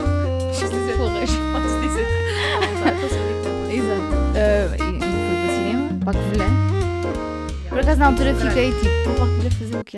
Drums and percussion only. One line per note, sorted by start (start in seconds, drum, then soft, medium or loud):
0.06 open hi-hat soft
0.40 closed hi-hat medium
0.61 open hi-hat soft
0.73 closed hi-hat soft
1.06 open hi-hat soft
1.29 kick medium
1.29 ride medium
1.63 open hi-hat soft
1.75 open hi-hat soft
2.09 open hi-hat soft
2.42 closed hi-hat medium
2.76 closed hi-hat soft
2.98 open hi-hat soft
3.09 open hi-hat soft
3.43 closed hi-hat medium
3.65 open hi-hat soft
3.77 open hi-hat soft
4.11 open hi-hat soft
4.33 snare soft
4.45 closed hi-hat soft
4.67 open hi-hat soft
4.78 closed hi-hat soft
5.00 snare soft
5.00 open hi-hat soft
5.12 open hi-hat soft
5.46 high tom soft
5.57 high tom medium
5.68 high tom medium
5.79 high tom medium
5.90 mid tom medium
6.01 mid tom medium
6.13 kick medium
6.13 crash medium
6.34 kick medium
6.34 ride medium
6.47 hi-hat pedal medium
6.68 ride soft
6.81 hi-hat pedal medium
6.81 ride medium
7.02 ride soft
7.14 ride medium
7.49 ride medium
7.83 hi-hat pedal medium
7.83 ride medium
8.05 ride soft
8.17 ride medium
8.38 snare soft
8.50 snare soft
8.50 hi-hat pedal medium
8.50 ride medium
8.71 kick medium
8.71 ride soft
8.83 hi-hat pedal medium
8.83 ride medium
9.04 ride soft
9.17 ride medium
9.39 snare soft
9.51 hi-hat pedal medium
9.51 ride medium
9.72 ride soft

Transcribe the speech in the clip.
Podes dizer, Porras. podes dizer. À vontade. Então, se eu digo também podes. Exato. Ah, e, e fui para cinema, para a Covilhã. Yeah, Por acaso na altura fiquei tipo, vou para a Covilhã fazer o quê?